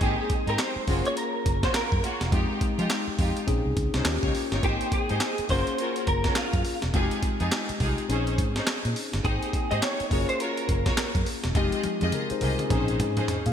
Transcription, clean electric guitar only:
0.02 0.50 G#4 medium
0.49 0.59 A#4 medium
0.59 1.06 C5 medium
1.07 1.17 C#5 medium
1.17 1.60 A#4 medium
1.64 1.75 C5 medium
1.75 2.02 A#4 medium
4.64 4.93 G4 medium
4.93 5.52 G#4 loud
5.50 6.07 C5 loud
6.08 6.37 A#4 medium
6.37 6.80 F4 medium
9.25 9.72 G#4 medium
9.71 9.81 D#5 loud
9.82 10.25 C#5 medium
10.29 10.41 C5 medium
10.41 11.27 A#4 medium

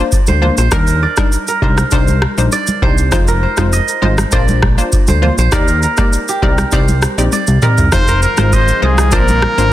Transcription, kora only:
0.00 0.63 D5 medium
0.28 0.58 C5 medium
0.58 1.77 C5 medium
0.72 1.48 A#4 medium
1.03 2.13 D5 medium
1.48 1.62 A#4 medium
1.63 2.90 A#4 medium
1.93 2.82 C5 medium
2.53 3.63 D5 medium
2.82 3.42 C5 medium
3.28 4.55 A#4 medium
3.43 4.62 C5 medium
3.73 4.39 D#5 medium
4.33 5.44 D5 medium
5.08 5.38 C5 medium
5.39 6.57 C5 medium
5.53 5.83 A#4 medium
5.83 6.42 A#4 medium
6.29 7.70 G4 medium
6.43 7.62 A#4 medium
6.73 7.92 C5 medium
7.33 8.43 D5 medium
7.63 8.08 A#4 medium
8.08 9.36 A#4 medium
8.23 9.41 C5 medium
8.53 9.19 D#5 medium
9.13 9.72 D5 medium

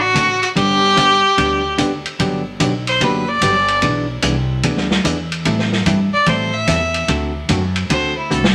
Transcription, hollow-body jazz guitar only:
0.14 0.27 D3 medium
0.14 0.27 A3 medium
0.14 0.27 C4 medium
0.14 0.28 F#4 medium
0.14 0.28 A4 medium
0.56 0.79 D3 medium
0.56 0.79 G3 medium
0.56 0.79 B3 medium
0.56 0.79 D4 medium
0.56 0.79 G4 medium
0.96 1.09 D3 medium
0.96 1.09 G3 medium
0.96 1.09 B3 medium
0.96 1.09 D4 medium
0.96 1.09 G4 medium
1.38 1.60 D3 medium
1.38 1.60 G3 medium
1.38 1.61 B3 medium
1.38 1.61 D4 medium
1.38 1.61 G4 medium
1.78 1.90 D3 medium
1.78 1.90 G3 medium
1.78 1.90 B3 medium
1.78 1.91 D4 medium
1.78 1.91 G4 medium
2.19 2.42 D3 medium
2.19 2.42 F#3 medium
2.19 2.42 B3 medium
2.19 2.42 D4 medium
2.19 2.43 G4 medium
2.60 2.72 D3 medium
2.60 2.72 F#3 medium
2.60 2.72 B3 medium
2.60 2.72 D4 medium
2.60 2.72 G4 medium
3.01 3.24 D3 medium
3.01 3.24 F#3 medium
3.01 3.24 B3 medium
3.01 3.24 D4 medium
3.01 3.24 G4 medium
3.42 3.54 D3 medium
3.42 3.54 F#3 medium
3.42 3.54 B3 medium
3.42 3.54 D4 medium
3.42 3.54 G4 medium
3.82 4.05 E3 medium
3.82 4.05 B3 medium
3.82 4.05 D4 medium
3.82 4.05 G#4 medium
4.22 4.35 E3 medium
4.22 4.35 B3 medium
4.22 4.35 D4 medium
4.22 4.35 G#4 loud
4.64 4.86 E3 medium
4.64 4.87 B3 medium
4.64 4.87 D4 medium
4.64 4.87 G#4 medium
5.04 5.16 E3 medium
5.04 5.17 B3 medium
5.04 5.17 D4 medium
5.04 5.17 G#4 medium
5.45 5.68 E3 medium
5.45 5.68 G3 medium
5.45 5.68 C4 medium
5.45 5.68 E4 medium
5.45 5.69 A4 medium
5.86 5.98 E3 medium
5.86 5.98 G3 medium
5.86 5.98 C4 medium
5.86 5.99 E4 medium
5.86 5.99 A4 medium
6.27 6.50 E3 medium
6.27 6.50 G3 medium
6.27 6.50 C4 medium
6.27 6.50 E4 medium
6.27 6.50 A4 medium
6.67 6.79 E3 medium
6.67 6.79 G3 medium
6.67 6.80 C4 medium
6.67 6.80 E4 medium
6.67 6.80 A4 medium
7.08 7.31 D3 medium
7.08 7.31 A3 medium
7.08 7.31 C4 medium
7.08 7.31 F#4 medium
7.08 7.31 A4 medium
7.49 7.61 D3 medium
7.49 7.61 A3 medium
7.49 7.61 C4 medium
7.49 7.61 F#4 medium
7.49 7.62 A4 medium
7.90 8.12 D3 medium
7.90 8.13 A3 medium
7.90 8.13 C4 medium
7.90 8.13 F#4 medium
7.90 8.13 A4 medium
8.30 8.42 D3 medium
8.30 8.43 A3 medium
8.30 8.43 C4 medium
8.30 8.43 F#4 medium
8.30 8.43 A4 medium

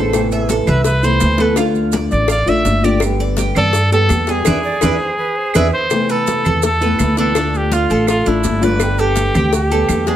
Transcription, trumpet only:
0.68 0.84 B4 loud
0.84 1.06 B4 loud
1.04 1.43 C5 loud
1.42 1.59 B4 loud
2.12 2.28 D5 loud
2.31 2.50 D5 loud
2.49 2.86 E5 loud
2.84 3.02 D5 medium
3.57 3.90 A4 loud
3.93 4.32 A4 loud
4.31 5.73 G#4 loud
5.73 6.12 C5 loud
6.11 6.64 A4 loud
6.65 7.15 A4 loud
7.19 7.58 A4 loud
7.57 7.75 G4 medium
7.73 8.08 F4 medium
8.08 8.29 F4 loud
8.28 8.65 E4 medium
8.64 9.01 B4 loud
9.00 9.53 G4 loud
9.55 10.09 G4 loud
10.08 10.15 G#4 loud

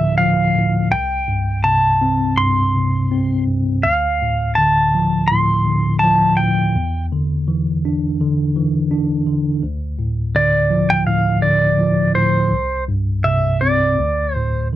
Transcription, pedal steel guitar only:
0.00 0.17 E5 medium
0.18 0.91 F5 medium
0.92 1.66 G5 medium
1.64 2.39 A5 medium
2.38 3.43 C6 medium
3.83 4.59 F5 medium
4.55 5.31 A5 medium
5.28 5.99 C6 medium
5.99 6.38 A5 medium
6.37 7.06 G5 medium
10.36 10.91 D5 medium
10.90 11.06 G5 loud
11.07 11.43 F5 medium
11.42 12.15 D5 medium
12.15 12.84 C5 medium
13.24 13.62 E5 medium
13.61 14.35 D5 medium
14.35 14.67 C5 medium

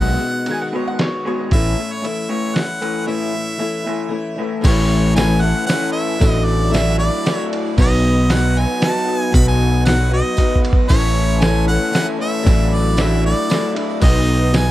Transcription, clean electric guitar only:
0.00 0.18 B2 medium
0.00 0.18 D#3 medium
0.00 0.19 G#3 loud
0.20 0.44 B2 medium
0.20 0.44 D#3 medium
0.47 0.70 B2 medium
0.47 0.70 D#3 medium
0.73 0.97 B2 medium
0.73 0.97 D#3 medium
0.73 0.98 G#3 medium
0.99 1.22 B2 medium
0.99 1.23 D#3 medium
1.25 1.50 B2 medium
1.25 1.50 D#3 loud
1.25 1.50 G#3 medium
1.52 1.76 A2 medium
1.52 1.76 E3 medium
1.52 1.77 A3 loud
1.78 2.01 A2 medium
2.02 2.26 A2 medium
2.02 2.27 E3 medium
2.29 2.54 A2 medium
2.29 2.54 E3 medium
2.29 2.55 A3 medium
2.56 2.80 A2 medium
2.56 2.80 E3 medium
2.81 3.06 A2 medium
2.81 3.06 E3 medium
2.81 3.07 A3 medium
3.07 3.32 A2 medium
3.07 3.32 E3 medium
3.07 3.33 A3 medium
3.34 3.58 A2 medium
3.34 3.58 E3 medium
3.59 3.84 A2 medium
3.59 3.84 E3 medium
3.87 4.11 A2 medium
3.87 4.12 E3 medium
3.87 4.12 A3 medium
4.12 4.36 A2 medium
4.12 4.36 E3 medium
4.38 4.62 A2 medium
4.38 4.63 E3 medium
4.38 4.64 A3 medium
4.63 5.69 A2 loud
4.63 5.17 E3 medium
4.63 5.18 A3 loud
4.63 5.18 C#4 loud
4.63 5.19 E4 loud
5.17 5.69 E3 medium
5.17 5.44 A3 medium
5.17 5.43 C#4 medium
5.17 5.42 E4 medium
5.43 5.70 A3 medium
5.43 5.70 C#4 medium
5.43 5.71 E4 medium
5.69 6.20 A2 medium
5.69 6.20 E3 medium
5.69 6.21 A3 loud
5.69 6.21 C#4 loud
5.69 6.22 E4 loud
6.21 7.00 A2 medium
6.21 6.72 F#3 loud
6.21 6.73 A3 loud
6.21 6.73 D4 loud
6.21 6.74 E4 loud
6.72 7.25 F#3 medium
6.72 7.00 A3 medium
6.72 6.99 D4 medium
6.72 6.98 E4 medium
6.99 7.25 A3 medium
6.99 7.26 D4 medium
6.99 7.27 E4 medium
7.25 7.76 A2 loud
7.25 7.78 F#3 loud
7.25 7.77 A3 loud
7.25 7.77 D4 medium
7.25 7.77 E4 loud
7.77 8.82 B2 loud
7.77 8.29 F#3 loud
7.77 8.30 B3 loud
7.77 8.31 D#4 loud
7.77 8.32 F#4 loud
8.29 8.82 F#3 medium
8.29 8.58 B3 medium
8.29 8.57 D#4 medium
8.29 8.55 F#4 medium
8.56 8.82 B3 medium
8.56 8.83 D#4 medium
8.56 8.84 F#4 medium
8.82 9.33 B2 medium
8.82 9.33 F#3 loud
8.82 9.34 B3 loud
8.82 9.35 D#4 medium
8.82 9.35 F#4 loud
9.34 10.12 B2 loud
9.34 9.85 F#3 loud
9.34 9.86 B3 medium
9.34 9.86 D#4 loud
9.34 9.88 F#4 loud
9.86 10.37 F#3 medium
9.86 10.13 B3 medium
9.86 10.12 D#4 medium
9.86 10.10 F#4 medium
10.11 10.37 B3 medium
10.11 10.38 D#4 medium
10.11 10.39 F#4 medium
10.37 10.88 B2 medium
10.37 10.89 F#3 medium
10.37 10.89 B3 loud
10.37 10.89 D#4 loud
10.37 10.90 F#4 medium
10.89 11.94 A2 medium
10.89 11.41 E3 loud
10.89 11.42 A3 loud
10.89 11.41 C#4 loud
10.89 11.44 E4 loud
11.41 11.94 E3 medium
11.41 11.69 A3 medium
11.41 11.68 C#4 medium
11.41 11.67 E4 medium
11.68 11.95 A3 medium
11.68 11.96 C#4 medium
11.68 11.96 E4 medium
11.94 12.45 A2 medium
11.94 12.45 E3 medium
11.94 12.46 A3 loud
11.94 12.46 C#4 loud
11.94 12.46 E4 medium
12.46 13.24 A2 loud
12.46 12.99 F#3 loud
12.46 12.99 A3 loud
12.46 13.00 D4 loud
12.46 13.01 E4 loud
13.00 13.50 F#3 medium
13.00 13.26 A3 medium
13.00 13.25 D4 loud
13.00 13.23 E4 medium
13.25 13.50 A3 medium
13.25 13.51 D4 medium
13.25 13.52 E4 medium
13.50 14.00 A2 loud
13.50 14.02 F#3 medium
13.50 14.01 A3 loud
13.50 14.02 D4 medium
13.50 14.02 E4 loud
14.02 14.70 B2 loud
14.02 14.52 F#3 loud
14.02 14.53 B3 loud
14.02 14.54 D#4 loud
14.02 14.55 F#4 loud
14.53 14.70 F#3 medium
14.53 14.70 B3 medium
14.53 14.70 D#4 medium
14.53 14.70 F#4 medium

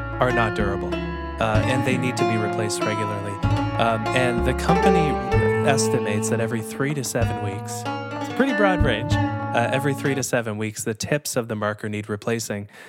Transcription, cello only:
0.00 0.28 C#3 medium
0.27 0.91 F3 medium
0.90 1.55 E3 medium
1.53 1.67 C#3 medium
1.68 2.19 C#3 medium
2.17 2.74 F3 medium
2.74 2.82 F3 medium
2.81 3.45 E3 medium
3.44 3.57 C#3 medium
3.57 4.08 C#3 medium
4.07 4.73 F3 medium
4.71 4.84 G3 medium
4.85 5.36 G3 medium
5.34 6.91 A3 loud

